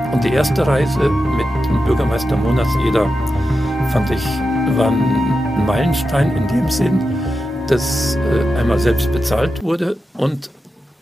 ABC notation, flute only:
X:1
M:4/4
L:1/8
Q:1/4=100
K:Cphr
V:1 name="Flute"
g2 b d' c' b g2 | c'2 b z g2 g2 | b2 g f e3 z | d8 |]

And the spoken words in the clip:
Und die erste Reise mit dem Bürgermeister Monatseder fand ich war ein Meilenstein in dem Sinn, dass äh, einmal selbst bezahlt wurde und